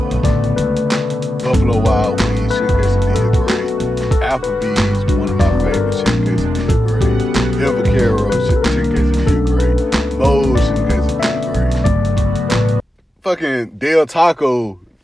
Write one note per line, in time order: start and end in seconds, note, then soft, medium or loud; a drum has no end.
0.00 4.07 B2 medium
0.00 0.24 D3 medium
0.00 0.25 A3 soft
0.00 1.50 A3 medium
0.00 1.50 B3 medium
0.00 1.55 C#4 medium
0.00 1.53 A4 medium
0.00 0.20 B4 medium
0.11 0.23 B1 medium
0.11 closed hi-hat soft
0.23 0.54 A1 medium
0.23 0.54 C#3 medium
0.23 0.53 D3 medium
0.23 0.54 A3 soft
0.23 0.39 D5 medium
0.23 kick medium
0.23 snare soft
0.23 closed hi-hat medium
0.44 closed hi-hat soft
0.56 0.74 C#2 medium
0.56 1.56 B4 medium
0.56 closed hi-hat medium
0.77 closed hi-hat medium
0.90 snare loud
0.90 clap medium
0.90 closed hi-hat medium
1.10 closed hi-hat soft
1.22 closed hi-hat medium
1.40 snare soft
1.40 closed hi-hat medium
1.53 2.01 G1 loud
1.53 2.46 F#3 medium
1.53 4.09 A3 medium
1.53 2.46 A3 medium
1.53 4.09 B3 medium
1.53 2.46 B3 soft
1.53 2.47 C#4 medium
1.53 6.01 F#4 medium
1.53 1.86 A4 medium
1.53 kick loud
1.53 closed hi-hat medium
1.73 closed hi-hat medium
1.85 2.46 B4 medium
1.85 kick medium
1.85 closed hi-hat medium
2.04 closed hi-hat soft
2.18 2.48 A1 medium
2.18 snare loud
2.18 clap medium
2.18 closed hi-hat medium
2.37 closed hi-hat soft
2.50 3.17 B4 loud
2.50 closed hi-hat medium
2.69 2.83 G1 medium
2.69 kick medium
2.69 closed hi-hat soft
2.83 3.12 F#1 medium
2.83 snare soft
2.83 closed hi-hat medium
3.02 closed hi-hat soft
3.15 3.32 A1 medium
3.15 3.29 A4 medium
3.15 closed hi-hat medium
3.33 kick loud
3.33 closed hi-hat medium
3.47 3.94 F#4 medium
3.47 snare loud
3.47 clap medium
3.47 closed hi-hat medium
3.68 closed hi-hat soft
3.80 4.12 B1 medium
3.80 closed hi-hat medium
3.97 snare soft
3.97 closed hi-hat medium
4.11 4.58 E1 loud
4.11 6.03 D3 medium
4.11 6.03 G3 medium
4.11 4.26 A4 medium
4.11 kick loud
4.11 closed hi-hat medium
4.31 closed hi-hat medium
4.43 5.36 B4 medium
4.43 closed hi-hat medium
4.62 closed hi-hat soft
4.76 5.06 G1 loud
4.76 snare loud
4.76 clap medium
4.76 closed hi-hat medium
4.95 closed hi-hat soft
5.08 6.01 G3 medium
5.08 6.01 D4 medium
5.08 6.01 F#4 medium
5.08 kick medium
5.08 closed hi-hat medium
5.27 5.39 F#1 medium
5.27 closed hi-hat medium
5.39 5.70 E1 loud
5.39 5.52 D5 loud
5.39 kick medium
5.39 snare soft
5.39 closed hi-hat medium
5.60 closed hi-hat soft
5.66 5.72 A4 medium
5.72 5.90 G1 medium
5.72 6.72 A#4 medium
5.72 closed hi-hat medium
5.92 closed hi-hat medium
6.04 6.35 A#1 loud
6.04 6.68 C3 medium
6.04 6.68 G#3 medium
6.04 6.66 G#3 medium
6.04 6.66 C4 soft
6.04 6.68 D4 medium
6.04 6.67 D4 medium
6.04 snare loud
6.04 clap medium
6.04 closed hi-hat medium
6.26 closed hi-hat soft
6.38 6.67 E1 loud
6.38 closed hi-hat medium
6.55 snare soft
6.55 closed hi-hat medium
6.68 7.16 A1 loud
6.68 8.60 C#3 medium
6.68 8.60 G3 medium
6.68 8.60 B3 medium
6.68 6.99 A4 medium
6.68 8.60 F#5 medium
6.68 kick loud
6.68 closed hi-hat medium
6.88 closed hi-hat medium
7.01 8.59 G3 medium
7.01 8.59 B3 soft
7.01 8.59 C#4 soft
7.01 8.59 F#4 medium
7.01 7.68 G4 medium
7.01 kick medium
7.01 closed hi-hat medium
7.20 closed hi-hat soft
7.34 7.64 B1 medium
7.34 snare loud
7.34 clap medium
7.34 closed hi-hat medium
7.53 closed hi-hat soft
7.65 8.26 B4 loud
7.65 closed hi-hat medium
7.85 7.98 A1 medium
7.85 kick medium
7.85 closed hi-hat soft
7.99 8.28 G1 loud
7.99 snare soft
7.99 closed hi-hat medium
8.18 closed hi-hat soft
8.30 8.48 B1 medium
8.30 8.57 B4 medium
8.30 closed hi-hat medium
8.49 kick loud
8.49 closed hi-hat medium
8.56 8.62 A4 medium
8.62 8.93 C2 medium
8.62 9.27 D#3 medium
8.62 9.08 D#3 medium
8.62 9.27 A#3 medium
8.62 9.08 A#3 soft
8.62 9.27 D4 medium
8.62 9.08 D4 medium
8.62 9.10 A#4 medium
8.62 snare loud
8.62 clap medium
8.62 closed hi-hat medium
8.84 closed hi-hat soft
8.96 9.25 C2 medium
8.96 closed hi-hat medium
9.14 snare soft
9.14 closed hi-hat medium
9.27 9.75 B1 loud
9.27 12.80 B2 medium
9.27 12.80 A3 medium
9.27 10.20 A3 soft
9.27 11.83 B3 medium
9.27 10.21 C#4 medium
9.27 10.20 D4 medium
9.27 9.60 A4 loud
9.27 kick loud
9.27 closed hi-hat medium
9.47 closed hi-hat medium
9.59 10.59 B4 medium
9.59 closed hi-hat medium
9.78 closed hi-hat soft
9.92 10.22 C#2 medium
9.92 snare loud
9.92 clap medium
9.92 closed hi-hat medium
10.11 closed hi-hat soft
10.24 10.53 D3 soft
10.24 10.53 A3 soft
10.24 10.53 C#4 medium
10.24 kick medium
10.24 closed hi-hat medium
10.44 10.56 B1 medium
10.44 closed hi-hat soft
10.55 10.86 A1 medium
10.55 11.22 D5 loud
10.55 kick medium
10.55 closed hi-hat medium
10.60 snare soft
10.76 closed hi-hat soft
10.89 11.06 C#2 loud
10.89 closed hi-hat medium
11.09 closed hi-hat medium
11.20 11.81 E5 loud
11.20 clap medium
11.20 closed hi-hat medium
11.24 snare loud
11.43 closed hi-hat soft
11.54 11.83 B1 medium
11.54 closed hi-hat medium
11.71 snare soft
11.71 closed hi-hat medium
11.84 12.33 G1 loud
11.84 12.79 C#3 medium
11.84 12.78 F#3 medium
11.84 12.78 A3 medium
11.84 12.80 B3 medium
11.84 12.78 B3 medium
11.84 12.80 F#4 medium
11.84 12.51 D5 loud
11.84 kick loud
11.84 closed hi-hat medium
12.05 closed hi-hat medium
12.17 kick medium
12.17 closed hi-hat medium
12.36 closed hi-hat soft
12.49 12.80 A1 medium
12.49 12.80 B4 medium
12.49 snare loud
12.49 clap medium
12.49 closed hi-hat medium
12.69 closed hi-hat soft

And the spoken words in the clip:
Um, Buffalo Wild Wings, chicken quesadilla, great. Applebee's, one of my favorite chicken quesadilla, great. El Vaquero, ch- chicken quesadilla, great. Moe's chicken quesadilla, great. Fucking Del Taco